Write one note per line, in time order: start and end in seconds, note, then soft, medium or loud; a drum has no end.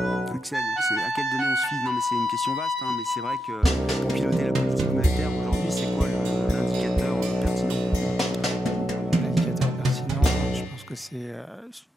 0.00 0.28 B1 medium
0.00 0.32 C#4 medium
0.00 0.32 D#4 medium
0.00 0.32 F#4 medium
0.00 0.32 A4 medium
0.00 0.36 B4 medium
0.53 0.79 A5 medium
0.78 0.96 F#5 medium
0.97 1.16 A5 medium
1.17 1.42 A5 medium
1.41 1.67 F#5 medium
1.65 1.89 A5 medium
1.88 3.62 B5 medium
3.63 5.01 C2 medium
3.63 5.03 D4 medium
3.63 5.03 E4 medium
3.63 5.03 G4 medium
3.63 5.03 A#4 medium
3.63 kick medium
3.63 snare medium
3.89 snare medium
4.09 high tom medium
4.32 mid tom medium
4.55 mid tom medium
4.79 floor tom medium
5.03 9.76 B1 medium
5.03 10.07 C#4 medium
5.03 10.07 D#4 medium
5.03 10.07 F#4 medium
5.03 10.07 A4 medium
5.03 kick medium
5.03 crash medium
5.52 kick medium
5.52 crash soft
5.76 crash soft
6.00 kick medium
6.00 crash soft
6.25 crash soft
6.49 kick medium
6.49 crash soft
6.74 crash soft
6.97 kick medium
6.97 crash soft
7.22 crash soft
7.45 kick medium
7.45 crash soft
7.70 crash soft
7.93 kick medium
7.93 crash soft
8.19 snare medium
8.44 snare medium
8.65 high tom medium
8.89 high tom medium
9.13 mid tom medium
9.37 mid tom medium
9.61 mid tom medium
9.85 mid tom medium
10.09 floor tom medium
10.20 10.62 B1 medium
10.20 10.65 C#4 medium
10.20 10.64 D#4 medium
10.20 10.64 F#4 medium
10.20 10.64 A4 medium
10.20 kick medium
10.20 crash medium
10.26 snare medium